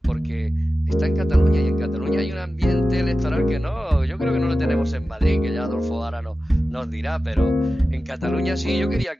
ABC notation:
X:1
M:3/4
L:1/8
Q:"Swing" 1/4=139
K:Ebdor
V:1 name="Grand piano"
z4 [A,DGB]2 | [A,DGB]3 [A,DGB] z2 | [G,CFA]3 [A,DGB] z2 | z [C,FBd]2 [B,EAc] z2 |
[A,DGB]2 [B,EAc] z3 | z4 [CFBd] z | z2 [G,CFA] z [A,DGc] z |]
V:2 name="Upright bass" clef=bass
E,,6 | E,,6 | B,,,4- B,,, z | E,,4- E,, z |
E,,6 | E,,4 =D,,2 | E,,4- E,, B,, |]